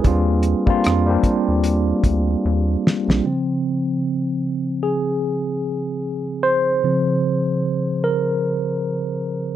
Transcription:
0, 0, Header, 1, 4, 480
1, 0, Start_track
1, 0, Tempo, 800000
1, 26, Time_signature, 4, 2, 24, 8
1, 5735, End_track
2, 0, Start_track
2, 0, Title_t, "Tine electric piano"
2, 0, Program_c, 0, 4
2, 0, Control_c, 0, 64, 127
2, 0, Note_on_c, 0, 68, 47
2, 0, Note_on_c, 0, 71, 51
2, 21, Note_on_c, 0, 55, 83
2, 27, Note_on_c, 0, 58, 67
2, 34, Note_on_c, 0, 60, 75
2, 35, Control_c, 0, 64, 0
2, 41, Note_on_c, 0, 62, 73
2, 43, Note_on_c, 0, 65, 85
2, 148, Control_c, 0, 64, 127
2, 158, Note_off_c, 0, 68, 0
2, 158, Note_off_c, 0, 71, 0
2, 357, Note_off_c, 0, 55, 0
2, 360, Note_off_c, 0, 58, 0
2, 364, Note_off_c, 0, 60, 0
2, 367, Note_off_c, 0, 62, 0
2, 368, Note_off_c, 0, 65, 0
2, 398, Note_on_c, 0, 55, 79
2, 404, Note_on_c, 0, 58, 81
2, 411, Note_on_c, 0, 60, 74
2, 416, Note_on_c, 0, 62, 72
2, 421, Note_on_c, 0, 65, 90
2, 612, Note_off_c, 0, 55, 0
2, 614, Note_off_c, 0, 58, 0
2, 618, Note_off_c, 0, 60, 0
2, 621, Note_off_c, 0, 62, 0
2, 623, Note_off_c, 0, 65, 0
2, 641, Note_on_c, 0, 55, 79
2, 648, Note_on_c, 0, 58, 72
2, 657, Note_on_c, 0, 60, 71
2, 660, Note_on_c, 0, 62, 73
2, 667, Note_on_c, 0, 67, 83
2, 1486, Note_off_c, 0, 55, 0
2, 1490, Note_off_c, 0, 58, 0
2, 1494, Note_off_c, 0, 60, 0
2, 1496, Note_off_c, 0, 62, 0
2, 1499, Note_off_c, 0, 67, 0
2, 1947, Note_on_c, 0, 49, 37
2, 1950, Note_on_c, 0, 53, 35
2, 1953, Control_c, 0, 64, 0
2, 1953, Note_on_c, 0, 60, 44
2, 2048, Control_c, 0, 64, 127
2, 2643, Note_off_c, 0, 49, 0
2, 2644, Note_off_c, 0, 53, 0
2, 2646, Note_off_c, 0, 60, 0
2, 2897, Note_on_c, 0, 68, 59
2, 3859, Note_on_c, 0, 72, 82
2, 3891, Note_off_c, 0, 68, 0
2, 4101, Note_on_c, 0, 49, 40
2, 4105, Note_on_c, 0, 53, 37
2, 4108, Note_on_c, 0, 60, 44
2, 4436, Note_off_c, 0, 49, 0
2, 4438, Note_off_c, 0, 53, 0
2, 4440, Note_off_c, 0, 60, 0
2, 4799, Note_off_c, 0, 72, 0
2, 4824, Note_on_c, 0, 70, 67
2, 5521, Note_off_c, 0, 70, 0
2, 5735, End_track
3, 0, Start_track
3, 0, Title_t, "Analog synth bass"
3, 0, Program_c, 1, 38
3, 31, Note_on_c, 1, 39, 104
3, 328, Note_off_c, 1, 39, 0
3, 406, Note_on_c, 1, 41, 45
3, 447, Note_off_c, 1, 41, 0
3, 520, Note_on_c, 1, 41, 101
3, 705, Note_off_c, 1, 41, 0
3, 890, Note_on_c, 1, 39, 76
3, 1160, Note_off_c, 1, 39, 0
3, 1225, Note_on_c, 1, 38, 90
3, 1416, Note_off_c, 1, 38, 0
3, 1471, Note_on_c, 1, 39, 93
3, 1660, Note_off_c, 1, 39, 0
3, 1849, Note_on_c, 1, 34, 87
3, 1928, Note_off_c, 1, 34, 0
3, 5735, End_track
4, 0, Start_track
4, 0, Title_t, "Drums"
4, 26, Note_on_c, 9, 42, 71
4, 28, Note_on_c, 9, 36, 93
4, 86, Note_off_c, 9, 42, 0
4, 88, Note_off_c, 9, 36, 0
4, 256, Note_on_c, 9, 42, 62
4, 316, Note_off_c, 9, 42, 0
4, 402, Note_on_c, 9, 36, 78
4, 462, Note_off_c, 9, 36, 0
4, 505, Note_on_c, 9, 42, 90
4, 519, Note_on_c, 9, 37, 95
4, 565, Note_off_c, 9, 42, 0
4, 579, Note_off_c, 9, 37, 0
4, 741, Note_on_c, 9, 36, 75
4, 741, Note_on_c, 9, 42, 59
4, 801, Note_off_c, 9, 36, 0
4, 801, Note_off_c, 9, 42, 0
4, 982, Note_on_c, 9, 42, 70
4, 1042, Note_off_c, 9, 42, 0
4, 1222, Note_on_c, 9, 36, 89
4, 1223, Note_on_c, 9, 42, 66
4, 1282, Note_off_c, 9, 36, 0
4, 1283, Note_off_c, 9, 42, 0
4, 1722, Note_on_c, 9, 38, 77
4, 1782, Note_off_c, 9, 38, 0
4, 1859, Note_on_c, 9, 38, 79
4, 1919, Note_off_c, 9, 38, 0
4, 5735, End_track
0, 0, End_of_file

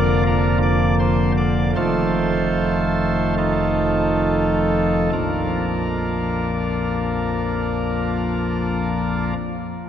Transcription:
0, 0, Header, 1, 2, 480
1, 0, Start_track
1, 0, Key_signature, -2, "major"
1, 0, Tempo, 1492537
1, 567, Tempo, 1617251
1, 1047, Tempo, 1754386
1, 1528, Time_signature, 4, 2, 24, 8
1, 2827, End_track
2, 0, Start_track
2, 0, Title_t, "Pipe organ"
2, 0, Program_c, 0, 19
2, 0, Note_on_c, 0, 29, 58
2, 0, Note_on_c, 0, 41, 61
2, 0, Note_on_c, 0, 50, 50
2, 0, Note_on_c, 0, 53, 53
2, 0, Note_on_c, 0, 58, 47
2, 0, Note_on_c, 0, 65, 84
2, 0, Note_on_c, 0, 70, 81
2, 0, Note_on_c, 0, 74, 107
2, 73, Note_off_c, 0, 74, 0
2, 74, Note_off_c, 0, 65, 0
2, 74, Note_off_c, 0, 70, 0
2, 84, Note_on_c, 0, 70, 99
2, 85, Note_on_c, 0, 62, 73
2, 86, Note_on_c, 0, 65, 72
2, 185, Note_off_c, 0, 62, 0
2, 185, Note_off_c, 0, 70, 0
2, 186, Note_off_c, 0, 65, 0
2, 202, Note_on_c, 0, 74, 104
2, 304, Note_off_c, 0, 74, 0
2, 320, Note_on_c, 0, 72, 105
2, 424, Note_off_c, 0, 72, 0
2, 442, Note_on_c, 0, 74, 93
2, 547, Note_off_c, 0, 74, 0
2, 555, Note_off_c, 0, 29, 0
2, 555, Note_off_c, 0, 41, 0
2, 555, Note_off_c, 0, 50, 0
2, 555, Note_off_c, 0, 53, 0
2, 555, Note_off_c, 0, 58, 0
2, 566, Note_on_c, 0, 29, 53
2, 566, Note_on_c, 0, 41, 56
2, 566, Note_on_c, 0, 72, 92
2, 567, Note_on_c, 0, 51, 46
2, 567, Note_on_c, 0, 57, 46
2, 568, Note_on_c, 0, 53, 47
2, 568, Note_on_c, 0, 65, 68
2, 568, Note_on_c, 0, 69, 78
2, 1035, Note_off_c, 0, 72, 0
2, 1036, Note_off_c, 0, 65, 0
2, 1036, Note_off_c, 0, 69, 0
2, 1046, Note_on_c, 0, 69, 86
2, 1047, Note_on_c, 0, 65, 66
2, 1048, Note_on_c, 0, 63, 68
2, 1517, Note_off_c, 0, 29, 0
2, 1517, Note_off_c, 0, 41, 0
2, 1517, Note_off_c, 0, 51, 0
2, 1517, Note_off_c, 0, 57, 0
2, 1517, Note_off_c, 0, 63, 0
2, 1517, Note_off_c, 0, 65, 0
2, 1517, Note_off_c, 0, 69, 0
2, 1518, Note_off_c, 0, 53, 0
2, 1524, Note_on_c, 0, 53, 48
2, 1525, Note_on_c, 0, 34, 57
2, 1525, Note_on_c, 0, 41, 45
2, 1525, Note_on_c, 0, 58, 47
2, 1525, Note_on_c, 0, 62, 46
2, 1525, Note_on_c, 0, 65, 44
2, 1525, Note_on_c, 0, 70, 62
2, 2674, Note_off_c, 0, 53, 0
2, 2675, Note_off_c, 0, 34, 0
2, 2675, Note_off_c, 0, 41, 0
2, 2675, Note_off_c, 0, 58, 0
2, 2675, Note_off_c, 0, 62, 0
2, 2675, Note_off_c, 0, 65, 0
2, 2675, Note_off_c, 0, 70, 0
2, 2827, End_track
0, 0, End_of_file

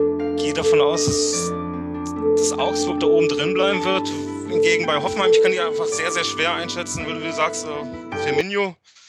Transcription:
0, 0, Header, 1, 2, 480
1, 0, Start_track
1, 0, Tempo, 769231
1, 832, Time_signature, 6, 3, 24, 8
1, 832, Tempo, 821918
1, 1792, Tempo, 739827
1, 3232, Tempo, 724638
1, 5359, End_track
2, 0, Start_track
2, 0, Title_t, "Harp"
2, 0, Program_c, 0, 46
2, 0, Note_on_c, 0, 41, 65
2, 0, Note_on_c, 0, 55, 37
2, 0, Note_on_c, 0, 57, 55
2, 0, Note_on_c, 0, 60, 46
2, 0, Note_on_c, 0, 77, 67
2, 0, Note_on_c, 0, 79, 95
2, 2, Note_on_c, 0, 62, 50
2, 111, Note_off_c, 0, 60, 0
2, 114, Note_off_c, 0, 77, 0
2, 118, Note_on_c, 0, 60, 53
2, 121, Note_on_c, 0, 77, 89
2, 180, Note_off_c, 0, 55, 0
2, 230, Note_off_c, 0, 62, 0
2, 237, Note_on_c, 0, 62, 52
2, 356, Note_on_c, 0, 69, 49
2, 472, Note_off_c, 0, 62, 0
2, 480, Note_on_c, 0, 62, 49
2, 581, Note_off_c, 0, 60, 0
2, 585, Note_on_c, 0, 75, 87
2, 589, Note_on_c, 0, 60, 50
2, 704, Note_off_c, 0, 62, 0
2, 711, Note_on_c, 0, 62, 51
2, 826, Note_off_c, 0, 41, 0
2, 828, Note_on_c, 0, 74, 89
2, 833, Note_on_c, 0, 41, 63
2, 847, Note_off_c, 0, 79, 0
2, 931, Note_off_c, 0, 62, 0
2, 938, Note_on_c, 0, 62, 50
2, 990, Note_off_c, 0, 75, 0
2, 1059, Note_off_c, 0, 60, 0
2, 1066, Note_on_c, 0, 60, 52
2, 1181, Note_off_c, 0, 62, 0
2, 1188, Note_on_c, 0, 62, 55
2, 1308, Note_off_c, 0, 57, 0
2, 1315, Note_on_c, 0, 57, 53
2, 1430, Note_off_c, 0, 62, 0
2, 1437, Note_on_c, 0, 62, 53
2, 1560, Note_off_c, 0, 60, 0
2, 1565, Note_on_c, 0, 60, 55
2, 1568, Note_on_c, 0, 79, 98
2, 1673, Note_off_c, 0, 62, 0
2, 1680, Note_on_c, 0, 62, 54
2, 1785, Note_off_c, 0, 69, 0
2, 1792, Note_on_c, 0, 69, 52
2, 1912, Note_off_c, 0, 62, 0
2, 1920, Note_on_c, 0, 62, 52
2, 2040, Note_off_c, 0, 60, 0
2, 2048, Note_on_c, 0, 60, 55
2, 2153, Note_off_c, 0, 62, 0
2, 2161, Note_on_c, 0, 62, 52
2, 2280, Note_on_c, 0, 43, 67
2, 2281, Note_on_c, 0, 81, 93
2, 2295, Note_off_c, 0, 41, 0
2, 2299, Note_off_c, 0, 77, 0
2, 2300, Note_off_c, 0, 60, 0
2, 2403, Note_on_c, 0, 64, 55
2, 2519, Note_on_c, 0, 59, 50
2, 2626, Note_off_c, 0, 64, 0
2, 2634, Note_on_c, 0, 64, 58
2, 2741, Note_off_c, 0, 57, 0
2, 2749, Note_on_c, 0, 57, 56
2, 2772, Note_off_c, 0, 79, 0
2, 2867, Note_off_c, 0, 64, 0
2, 2875, Note_on_c, 0, 64, 51
2, 2986, Note_off_c, 0, 59, 0
2, 2992, Note_on_c, 0, 59, 53
2, 2996, Note_on_c, 0, 79, 93
2, 3103, Note_off_c, 0, 64, 0
2, 3111, Note_on_c, 0, 64, 58
2, 3217, Note_off_c, 0, 69, 0
2, 3224, Note_on_c, 0, 69, 56
2, 3252, Note_off_c, 0, 74, 0
2, 3340, Note_off_c, 0, 64, 0
2, 3348, Note_on_c, 0, 64, 53
2, 3467, Note_off_c, 0, 59, 0
2, 3473, Note_on_c, 0, 59, 59
2, 3478, Note_on_c, 0, 78, 96
2, 3583, Note_off_c, 0, 64, 0
2, 3591, Note_on_c, 0, 64, 55
2, 3705, Note_off_c, 0, 43, 0
2, 3710, Note_on_c, 0, 74, 94
2, 3713, Note_on_c, 0, 43, 68
2, 3728, Note_off_c, 0, 69, 0
2, 3732, Note_off_c, 0, 78, 0
2, 3733, Note_off_c, 0, 57, 0
2, 3733, Note_off_c, 0, 81, 0
2, 3816, Note_off_c, 0, 64, 0
2, 3824, Note_on_c, 0, 64, 55
2, 3939, Note_off_c, 0, 59, 0
2, 3947, Note_on_c, 0, 59, 55
2, 4058, Note_off_c, 0, 64, 0
2, 4066, Note_on_c, 0, 64, 56
2, 4186, Note_off_c, 0, 59, 0
2, 4194, Note_on_c, 0, 59, 58
2, 4299, Note_off_c, 0, 64, 0
2, 4307, Note_on_c, 0, 64, 52
2, 4420, Note_off_c, 0, 59, 0
2, 4426, Note_on_c, 0, 59, 55
2, 4426, Note_on_c, 0, 76, 96
2, 4543, Note_off_c, 0, 64, 0
2, 4551, Note_on_c, 0, 64, 57
2, 4675, Note_on_c, 0, 71, 56
2, 4722, Note_off_c, 0, 62, 0
2, 4784, Note_off_c, 0, 64, 0
2, 4792, Note_on_c, 0, 64, 53
2, 4910, Note_off_c, 0, 59, 0
2, 4918, Note_on_c, 0, 59, 53
2, 5038, Note_off_c, 0, 64, 0
2, 5046, Note_on_c, 0, 64, 51
2, 5157, Note_off_c, 0, 43, 0
2, 5160, Note_off_c, 0, 79, 0
2, 5165, Note_on_c, 0, 43, 74
2, 5168, Note_on_c, 0, 79, 109
2, 5173, Note_off_c, 0, 76, 0
2, 5176, Note_off_c, 0, 59, 0
2, 5178, Note_off_c, 0, 64, 0
2, 5178, Note_off_c, 0, 71, 0
2, 5287, Note_on_c, 0, 69, 56
2, 5359, Note_off_c, 0, 43, 0
2, 5359, Note_off_c, 0, 69, 0
2, 5359, Note_off_c, 0, 74, 0
2, 5359, Note_off_c, 0, 79, 0
2, 5359, End_track
0, 0, End_of_file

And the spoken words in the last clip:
gehe davon aus, dass dass Augsburg da oben drin bleiben wird. Hingegen bei Hoffenheim, ich kann die einfach sehr, sehr schwer einschätzen, weil du wie sagst, äh, Firmino,